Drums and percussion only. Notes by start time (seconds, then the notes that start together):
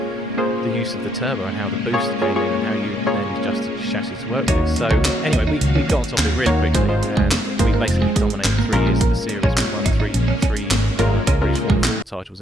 4.48 kick, closed hi-hat
4.76 closed hi-hat
4.91 kick
5.05 snare, clap, closed hi-hat
5.33 kick, closed hi-hat
5.61 closed hi-hat
5.90 kick, closed hi-hat
6.04 closed hi-hat
6.18 snare, clap, closed hi-hat
6.46 closed hi-hat
6.75 kick, closed hi-hat
7.03 closed hi-hat
7.17 kick
7.31 snare, clap, closed hi-hat
7.59 kick, closed hi-hat
7.88 closed hi-hat
8.16 kick, closed hi-hat
8.30 closed hi-hat
8.44 snare, clap, closed hi-hat
8.73 closed hi-hat
9.01 kick, closed hi-hat
9.29 closed hi-hat
9.43 kick
9.57 snare, clap, closed hi-hat
9.86 kick, closed hi-hat
10.14 closed hi-hat
10.42 kick, closed hi-hat
10.57 closed hi-hat
10.71 snare, clap, closed hi-hat
10.99 closed hi-hat
11.27 kick, closed hi-hat
11.55 closed hi-hat
11.70 kick
11.84 snare, clap, closed hi-hat